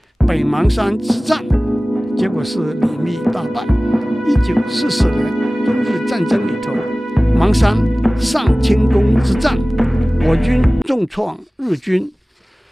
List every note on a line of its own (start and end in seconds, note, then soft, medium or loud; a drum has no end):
0.20 1.47 A3 medium
0.20 1.47 B3 medium
0.20 1.47 D4 medium
0.20 1.48 F4 medium
0.20 10.82 B4 medium
0.20 kick medium
0.20 open hi-hat medium
0.64 kick medium
0.64 open hi-hat medium
1.08 snare loud
1.08 open hi-hat medium
1.51 3.64 A3 medium
1.51 3.65 B3 medium
1.51 3.65 D4 medium
1.51 3.65 G#4 medium
1.51 kick medium
1.51 open hi-hat medium
1.95 open hi-hat medium
2.19 snare soft
2.38 open hi-hat medium
2.82 snare loud
2.82 open hi-hat medium
3.05 closed hi-hat soft
3.25 snare medium
3.25 open hi-hat medium
3.68 4.94 A3 medium
3.68 4.95 B3 medium
3.68 4.95 D4 medium
3.68 4.95 F4 medium
3.68 kick medium
3.68 open hi-hat medium
3.92 snare medium
3.92 open hi-hat medium
4.35 kick medium
4.35 open hi-hat medium
4.56 snare loud
4.56 open hi-hat medium
4.99 7.12 A3 medium
4.99 7.12 B3 medium
4.99 7.13 D4 medium
4.99 7.13 G#4 medium
4.99 kick medium
4.99 open hi-hat medium
5.42 open hi-hat medium
5.67 snare soft
5.87 open hi-hat medium
6.31 snare medium
6.31 open hi-hat medium
6.53 closed hi-hat soft
6.74 snare soft
6.74 open hi-hat medium
7.17 8.23 A1 medium
7.17 8.42 A3 medium
7.17 8.43 B3 medium
7.17 8.43 C4 medium
7.17 8.43 E4 medium
7.17 kick loud
7.17 open hi-hat medium
7.61 kick medium
7.61 open hi-hat medium
8.04 snare loud
8.04 open hi-hat medium
8.47 9.30 C2 medium
8.47 10.59 A3 medium
8.47 10.60 B3 medium
8.47 10.60 C4 medium
8.47 10.61 A4 medium
8.47 kick medium
8.47 open hi-hat medium
8.91 open hi-hat medium
9.16 snare soft
9.35 10.82 E1 loud
9.35 open hi-hat medium
9.78 snare loud
9.78 open hi-hat medium
10.01 closed hi-hat soft
10.20 open hi-hat medium
10.64 10.82 A3 medium
10.64 10.82 B3 medium
10.64 10.82 C4 medium
10.64 10.82 E4 medium
10.64 kick loud
10.64 open hi-hat medium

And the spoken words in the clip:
北邙山之战，结果是李密大败。一九四四年中日战争里头，邙山上清宫之战，我军重创日军。